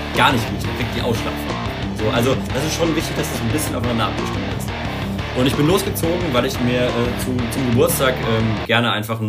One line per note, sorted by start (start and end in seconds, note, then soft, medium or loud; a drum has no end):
0.00 0.12 D1 loud
0.00 0.12 D2 medium
0.00 0.13 A2 medium
0.00 0.14 D3 loud
0.13 0.30 A#1 loud
0.13 0.30 A#2 medium
0.13 0.30 F3 loud
0.13 0.30 A#3 medium
0.13 snare loud
0.13 crash medium
0.31 0.47 C1 medium
0.31 0.47 C2 medium
0.31 0.47 G2 medium
0.31 0.48 C3 loud
0.31 kick loud
0.48 0.63 C1 medium
0.48 0.61 C2 medium
0.48 0.61 G2 medium
0.48 kick medium
0.48 crash medium
0.63 0.80 D#1 medium
0.63 0.80 D#2 loud
0.63 0.80 A#2 loud
0.63 0.80 D#3 loud
0.63 kick loud
0.80 0.97 C1 medium
0.80 0.96 C2 loud
0.80 0.96 G2 medium
0.80 0.97 C3 loud
0.80 kick loud
0.80 crash soft
0.97 1.14 C1 medium
0.97 1.11 C2 medium
0.97 1.11 G2 medium
0.97 kick medium
1.13 1.46 D1 loud
1.13 1.47 D2 medium
1.13 1.48 A2 medium
1.13 1.48 D3 loud
1.13 kick medium
1.13 crash medium
1.48 1.65 A#1 loud
1.48 1.65 A#2 medium
1.48 1.65 F3 medium
1.48 1.66 A#3 loud
1.48 snare loud
1.48 crash medium
1.65 1.82 C1 medium
1.65 1.81 C2 medium
1.65 1.81 G2 loud
1.65 1.82 C3 loud
1.65 kick loud
1.82 1.98 C1 medium
1.82 1.96 C2 medium
1.82 1.96 G2 medium
1.82 kick medium
1.82 crash medium
1.98 2.15 D#1 medium
1.98 2.15 D#2 medium
1.98 2.16 A#2 loud
1.98 2.16 D#3 loud
1.98 kick loud
2.16 2.32 C1 medium
2.16 2.32 C2 loud
2.16 2.32 G2 loud
2.16 2.33 C3 loud
2.16 kick loud
2.16 crash medium
2.33 2.49 C1 medium
2.33 2.47 C2 medium
2.33 2.47 G2 medium
2.33 kick medium
2.50 2.81 D1 loud
2.50 2.83 D2 medium
2.50 2.83 A2 medium
2.50 2.83 D3 loud
2.50 kick loud
2.50 crash medium
2.84 3.00 A#1 loud
2.84 3.00 A#2 medium
2.84 3.00 F3 medium
2.84 3.00 A#3 medium
2.84 snare medium
3.00 3.16 C1 medium
3.00 3.16 C2 medium
3.00 3.17 G2 medium
3.00 3.17 C3 loud
3.00 kick loud
3.17 3.49 D#1 loud
3.17 3.49 D#2 medium
3.17 3.50 A#2 medium
3.17 3.51 D#3 medium
3.17 snare medium
3.34 snare loud
3.50 3.66 C1 medium
3.50 3.65 C2 loud
3.50 3.66 G2 medium
3.50 3.67 C3 loud
3.50 kick medium
3.50 crash medium
3.67 3.83 C1 medium
3.67 3.81 C2 medium
3.67 3.81 G2 medium
3.67 kick medium
3.83 4.16 D1 loud
3.83 4.17 D2 medium
3.83 4.17 A2 medium
3.83 4.18 D3 loud
3.83 kick medium
3.83 crash medium
4.17 4.34 A#1 loud
4.17 4.34 A#2 loud
4.17 4.35 F3 medium
4.17 4.35 A#3 loud
4.17 snare loud
4.17 crash medium
4.34 4.51 C1 loud
4.34 4.51 C2 medium
4.34 4.51 G2 medium
4.34 4.52 C3 loud
4.34 kick loud
4.51 4.67 C1 medium
4.51 4.66 C2 medium
4.51 4.66 G2 medium
4.51 kick medium
4.51 crash medium
4.68 4.84 D#1 medium
4.68 4.85 D#2 loud
4.68 4.85 A#2 loud
4.68 4.86 D#3 loud
4.68 kick loud
4.85 5.01 C1 medium
4.85 5.00 C2 loud
4.85 5.00 G2 loud
4.85 5.02 C3 loud
4.85 kick loud
4.85 crash medium
5.01 5.18 C1 medium
5.01 5.15 C2 medium
5.01 5.15 G2 medium
5.01 kick loud
5.18 5.51 D1 loud
5.18 5.52 D2 medium
5.18 5.52 A2 loud
5.18 5.52 D3 loud
5.18 kick loud
5.18 crash medium
5.52 5.69 A#1 loud
5.52 5.69 A#2 medium
5.52 5.69 F3 loud
5.52 5.69 A#3 loud
5.52 snare loud
5.52 crash medium
5.69 5.86 C1 medium
5.69 5.86 C2 medium
5.69 5.86 G2 medium
5.69 5.86 C3 medium
5.69 kick loud
5.86 6.03 C1 medium
5.86 6.01 C2 medium
5.86 6.01 G2 medium
5.86 kick medium
5.86 crash medium
6.03 6.19 D#1 medium
6.03 6.20 D#2 loud
6.03 6.20 A#2 loud
6.03 6.20 D#3 loud
6.03 kick loud
6.20 6.36 C1 medium
6.20 6.37 C2 loud
6.20 6.37 G2 medium
6.20 6.37 C3 loud
6.20 kick loud
6.20 crash medium
6.37 6.53 C1 medium
6.37 6.51 C2 medium
6.37 6.51 G2 medium
6.37 kick medium
6.54 6.86 D1 loud
6.54 6.87 D2 medium
6.54 6.88 A2 loud
6.54 6.88 D3 loud
6.54 kick medium
6.54 crash medium
6.88 7.04 A#1 loud
6.88 7.04 A#2 medium
6.88 7.05 F3 medium
6.88 7.05 A#3 loud
6.88 snare loud
6.88 crash medium
7.05 7.21 C1 loud
7.05 7.21 C2 medium
7.05 7.22 G2 medium
7.05 7.22 C3 medium
7.05 kick loud
7.22 7.38 C1 medium
7.22 7.36 C2 medium
7.22 7.36 G2 medium
7.22 kick medium
7.22 crash medium
7.39 7.54 D#1 loud
7.39 7.55 D#2 loud
7.39 7.55 A#2 loud
7.39 7.56 D#3 loud
7.39 kick loud
7.56 7.72 C1 medium
7.56 7.72 C2 loud
7.56 7.72 G2 loud
7.56 7.73 C3 loud
7.56 snare medium
7.72 7.88 C1 medium
7.72 7.86 C2 medium
7.72 7.87 G2 medium
7.72 kick loud
7.89 8.21 D1 loud
7.89 8.23 D2 medium
7.89 8.23 A2 loud
7.89 8.23 D3 loud
7.89 high tom medium
8.06 high tom medium
8.23 8.39 A#1 loud
8.23 8.39 A#2 medium
8.23 8.40 F3 medium
8.23 8.40 A#3 medium
8.23 mid tom loud
8.40 8.55 C1 medium
8.40 8.57 C2 medium
8.40 8.57 G2 loud
8.40 8.57 C3 loud
8.40 kick loud
8.57 8.65 D#1 loud
8.57 8.65 D#2 medium
8.57 8.65 A#2 loud
8.57 8.65 D#3 loud
8.57 floor tom medium